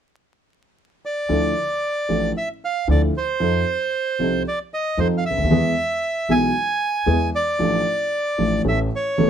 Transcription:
1.05 D5
1.29 D2 D3 F3 D4 E4 A4
2.09 A1 A2 F3 D4 E4 A4
2.37 E5
2.65 F5
2.88 D2 D3 F3 D4 E4 A4 D5
3.17 C5
3.40 F2 F3 C4 D#4 A4
4.19 C2 C3 F3 C4 D#4 A4
4.48 D5
4.74 D#5
4.98 F2 F3 C4 D#4 A4 C5
5.18 F5
5.26 E5
5.30 C#2
5.37 D2
5.43 D#2
5.50 E2 E3 G#3 B3 G#4
6.29 B1 B2 E3 G#3 B3 G#4 G#5
7.06 E2 E3 G#3 B3 G#4
7.35 D5
7.59 A1 A2 F3 A3 D4 A4
8.38 A1 A2 F3 A3 D4 A4
8.64 A1 A2 E3 A3 C#4 A4
8.68 E5
8.96 C#5
9.18 E1 E2 E3 A3 C#4 A4

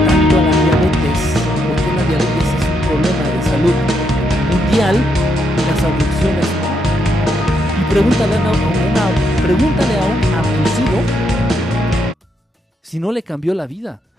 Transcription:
Already playing: G#2 G#3 C4 D#4 G#4
0.08 D#2 D#3 F#3 A#3 D#4 F#4, kick, closed hi-hat
0.29 D#2 F#3 A#3 D#4 G#4, kick, closed hi-hat
0.50 D#3 F#3 A#3 D#4 F#4, snare
0.71 C#2 F#3 A#3 D#4 F#4, mid tom
0.83 floor tom
0.93 D#2 D#3 F#3 A#3 D#4, kick, crash
1.14 F#3 A#3 D#4, kick, closed hi-hat
1.25 D#2
1.35 A#1 D#3 F#3 A#3 D#4, snare, closed hi-hat
1.55 C#2 F#3 A#3 D#4, closed hi-hat
1.77 D#3 F#3 A#3 D#4, kick, closed hi-hat
1.98 C2 F#3 G#3 A#3 D#4, closed hi-hat
2.09 A#3
2.19 A#1 D#3 F#3 A#3 D#4, snare, closed hi-hat
2.39 C#2 F#3 A#3 D#4, kick, closed hi-hat
2.60 D#2 D#3 F#3 A#3 D#4, kick, closed hi-hat
2.82 F#3 A#3 D#4, kick, closed hi-hat
2.94 C2
3.03 D#3 F#3 A#3 D#4, snare, closed hi-hat
3.24 F#3 A#3 D#4, closed hi-hat
3.45 A#1 D#3 F#3 A#3 D#4, kick, closed hi-hat
3.66 C2 F#3 A#3 D#4, closed hi-hat
3.87 D#3 F#3 A#3 D#4, snare, closed hi-hat
4.09 C2 F#3 A#3 D#4, kick, closed hi-hat
4.29 C#2 C#3 F3 G#3 D#4, kick, closed hi-hat
4.51 F3 G#3 D#4, kick, closed hi-hat
4.62 C#2
4.72 G#1 C#3 F3 G#3 D#4, snare, closed hi-hat
4.93 C#2 F3 G#3 D#4, closed hi-hat
5.14 C#3 F3 G#3 D#4, kick, closed hi-hat
5.36 F3 G#3 D#4, closed hi-hat
5.57 C2 C#3 F3 G#3 D#4, snare, closed hi-hat
5.78 C2 F3 G#3 D#4, kick, closed hi-hat
5.99 C#2 C#3 F3 G#3 D#4, kick, closed hi-hat
6.21 F3 G#3 D#4, kick, closed hi-hat
6.32 F2
6.41 C#3 F3 G#3 D#4, snare, closed hi-hat
6.63 F3 G#3 D#4, closed hi-hat
6.84 G#1 C#3 F3 G#3 D#4, kick, closed hi-hat
7.05 G#1 F3 G#3 D#4, kick, closed hi-hat
7.26 C#3 F3 G#3 D#4, snare, closed hi-hat
7.47 D#2 D#3 F#3 A#3 D#4, kick, open hi-hat
7.68 D#3 F#3 A#3 D#4, closed hi-hat
7.90 F#3 A#3 D#4, kick, closed hi-hat
8.00 D#2
8.11 A#1 D#3 F#3 A#3 D#4, snare, closed hi-hat
8.31 F#1 F#3 A#3 D#4, closed hi-hat
8.53 D#3 F#3 A#3 D#4, kick, closed hi-hat
8.74 C2 F#3 A#3 D#4, closed hi-hat
8.94 A#1 D#3 F#3 A#3 D#4, snare, closed hi-hat
9.16 C#2 F#3 A#3 D#4, kick, open hi-hat
9.37 D#2 D#3 F#3 A#3 D#4, kick, closed hi-hat
9.59 F#3 A#3 D#4, kick, closed hi-hat
9.70 C2
9.80 D#3 F#3 A#3 D#4, snare, closed hi-hat
10.01 F#3 A#3 D#4, closed hi-hat
10.22 A#1 D#3 F#3 A#3 D#4, kick, closed hi-hat
10.43 G#1 F#3 G#3 A#3 D#4, closed hi-hat
10.54 A#3
10.65 D#3 F#3 A#3 D#4, snare, closed hi-hat
10.86 A#1 A#2 F3 G#3 C#4, kick, open hi-hat
11.07 A#2 F3 G#3 C#4, closed hi-hat
11.28 F3 G#3 C#4, kick, closed hi-hat
11.39 A#1
11.50 F2 A#2 F3 G#3 C#4, snare, closed hi-hat
11.70 A#1 F3 G#3 C#4, closed hi-hat
11.92 A#2 F3 G#3 C#4, kick, closed hi-hat

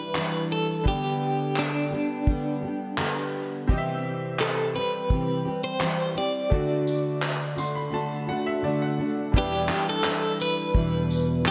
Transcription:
Already playing: E3 G3 D4 E4 G4 B4 E5
0.14 E3 G3 D4 E4, clap
0.52 A4
0.84 D3 G3 B3 G4, kick
0.88 G4 D5
1.57 D4, clap
1.90 G3 B3 G4
2.27 D3 G3 B3 G4, kick
2.62 G3 B3 G4
2.97 D3 G3 B3 G4, clap
3.67 C3 E3 G3 C4 G4 D#5, kick
3.78 E5
4.40 A4, clap
4.74 G3 C4 G4 B4
5.09 C3 E3 G3 C4 G4, kick
5.45 G3 C4 G4
5.64 C5
5.80 E3 G3 C4 G4, clap
6.15 G3 C4 G4 D5
6.50 D3 A3 D4 F#4, kick
6.54 D5
6.87 tambourine
7.23 clap
7.57 A3 D4 F#4 C6, tambourine
7.75 B5
7.92 D3 A3 D4 F#4 A5
8.28 A3 D4 F#4 F#5
8.46 E5
8.63 D3 A3 D4 F#4 D5
8.82 F#5
8.98 A3 D4 F#4
9.32 E2 B2 E3 G3 D4 E4, kick
9.36 G4 B4
9.68 E3 G3 D4 E4, clap, tambourine
9.89 A4
10.03 E3 G3 D4 E4, clap
10.40 B4, tambourine
10.73 E2 B2 E3 G3 D4 E4, kick
11.10 tambourine
11.44 E3 G3 D4, clap

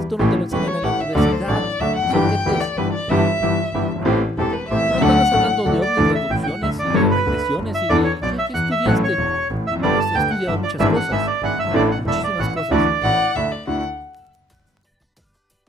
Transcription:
0.19 A1 A2 E3 A3 C#4 G4
0.51 E1 E2 E3 A3 C#4 G4 B4
0.67 C#5
0.83 A1 A2 E3 A3 C#4 G4 F#5
1.00 E5
1.15 D2 D3 F#3 A3 D4 F#4 A4 D5
1.32 C5
1.48 A1 A2 F#3 A3 D4 F#4 A4 D5
1.80 D2 D3 F#3 A3 D4 F#4 A4 E5
1.96 F1 F#5
2.02 E2 F2
2.10 G1 F#2 G2 E3 B3 D4 E4 G4 G5
2.14 G4
2.45 D2 D3 E3 B3 D4 E4 G4
2.60 D5
2.77 G1 G2 E3 B3 D4 E4 G4 B4
2.93 D5
3.09 G1 G2 E3 G3 B3 E4 G4 E5
3.41 G1 G2 E3 G3 B3 E4 G4
3.73 G1 G2 E3 G3 B3 E4 G4
3.90 G1
3.95 F#1 G1
4.02 G#1 A1 A2 E3 A3 C4 G4
4.06 G4
4.38 E1 E2 E3 A3 C4 G4 A4
4.53 B4
4.69 A1 A2 E3 A3 C4 G4 E5
4.86 C2
4.91 B1 C2
4.98 C#2 D2 F#3 D4
5.02 D2 D3 A3 D4 F#4 A4 F#5
5.33 A1 A2 F#3 A3 D4 F#4 A4
5.65 D2 D3 F#3 A3 D4 F#4 A4
5.82 D5
5.97 D2 D3 E3 A3 D4 A4
6.15 E5
6.30 A1 A2 G5
6.43 F#5 G5
6.62 D2 D3 E5
6.78 F1 D5
6.82 E2
6.86 F2 F#2
6.94 G1 G2 G3 B3 D4 A4 C#5
7.11 B4
7.26 D2 D3
7.58 G1 G2
7.74 E5
7.89 E2 E3 B3 D4 A4 D5
8.04 C#5
8.22 B1 B2 D5
8.38 E5
8.54 E2 E3 F#5
8.71 E5
8.86 A1 A2 F#3 C#4 E4 A4 F#5
9.03 C#5
9.18 E1 E2
9.50 A1 A2
9.67 F1 E5
9.71 E2 F2
9.79 G1 F#2 A3 B3 D5
9.83 G2 G3 B3 D4 G4 A4
10.00 A5
10.15 D2 D3 A3 B3 G4 G5
10.31 F#5
10.47 G1 G2 A3 B3 G4 E5
10.63 D5
10.78 G#1 G#2 E3 B3 D4 E4 G#4 E5
10.96 F#5
11.11 G#1 G#2 D4 E4 G#4 E5
11.27 D5
11.42 G#1 G#2 D4 E4 G#4 F#5
11.58 G1 E5
11.64 F#1 G1
11.71 G#1 A1 A2 E3 A3 D4 A4
11.75 E4 A4 D5
11.91 F#5
12.06 E1 E2 D4 E4 A4 E5
12.24 D5
12.39 A1 A2 B3 C#4 A4 F#5
12.56 E5
12.71 D2 D3 E3 A3 D4 E4 F#4 D5
13.02 A1 A2 D4 E4 F#4 F#5
13.35 D2 D3 D4 E4 F#4 E5
13.51 D5
13.67 D2 D4 E4 F#4 F#5

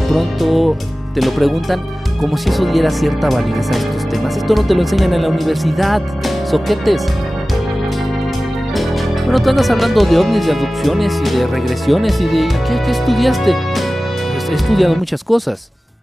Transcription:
Already playing: G#1 C3 G#3 A#3 D#4 G4
0.00 C5
0.39 closed hi-hat
0.80 G1, closed hi-hat
1.21 G#3 D#4 G4 G#4 D#5, snare, closed hi-hat
1.63 G4, closed hi-hat
2.05 A1 G#4, kick, closed hi-hat
2.46 A#1 A#2 D3 G#3 A#3 C4 C#4 F4 G#4 C5, kick, closed hi-hat
2.54 D4
2.90 D4, closed hi-hat
3.31 G#1 D4, closed hi-hat
3.72 A#3 D4 G#4 D5, snare, closed hi-hat
4.07 E4
4.14 F4, closed hi-hat
4.57 D2, kick, closed hi-hat
4.97 D#2 D#3 F3 G3 C#4 D#4 F4, kick, closed hi-hat
5.01 G3 C#5
5.40 closed hi-hat, tambourine
5.83 C#2, closed hi-hat
6.22 G3 D#4 F4 C#5, snare, closed hi-hat, tambourine
6.64 A#4, closed hi-hat, tambourine
6.85 C#5
7.08 G1 D#5, kick, closed hi-hat, tambourine
7.27 A#4
7.49 G#1 A#2 G#3 A#3 C4 G4 G#4 A#4, kick, closed hi-hat
7.92 F4, closed hi-hat, tambourine
8.32 G1 G4, closed hi-hat
8.53 A#4
8.68 D5
8.73 E1 E3 F#3 G#3 D4 E4 B4, snare, tambourine
8.78 B4
8.94 D5, snare
9.16 E5, tambourine
9.38 D5, mid tom
9.59 G#1 B4, floor tom, tambourine
9.80 snare
9.99 A1 A2 E3 A3 C#4 E4 G#4 C5, kick, crash
10.04 G#4
10.08 C#5
10.42 closed hi-hat, tambourine
10.84 E2 C#4 E4 G#4, closed hi-hat
11.25 A3 E4 G#4 A#4, snare, closed hi-hat, tambourine
11.35 B4
11.67 closed hi-hat, tambourine
12.09 A#1 A4, kick, closed hi-hat, tambourine
12.49 B1 B2 D#3 B3 C#4 D#4 F#4 A4, kick, closed hi-hat
12.53 B4 C#5
12.93 closed hi-hat, tambourine
13.34 F#2 C#5, closed hi-hat
13.75 B3 D#4 F#4 A4 B4 C#5, snare, closed hi-hat, tambourine
13.79 B4
14.17 closed hi-hat, tambourine
14.59 D#2 B4, kick, closed hi-hat, tambourine
14.63 B4

